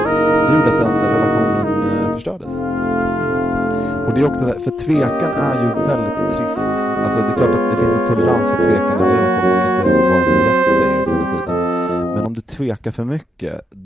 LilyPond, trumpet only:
\new Staff \with { instrumentName = "Trumpet" } { \time 3/4 \key ees \dorian \tempo 4 = 73 ees''4 ees''4 ees''8 r8 | f''2~ f''8 r8 | ees''8 ees''8 ees''8 ees''8 ees''8 ees''8 | des''8 des''8 des''8 des''8 des''8 des''8 |
c''8 c''8 c''8 c''8 ees''8 ees''8 | }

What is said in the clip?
Mm. Det gjorde att den relationen eh, förstördes. Mm. Och det är också, för tvekan är ju väldigt trist. Alltså det är klart att det finns en tolerans för tvekan i alla relationer, man kan inte vara med yes sayers hela tiden. Men om du tvekar för mycket,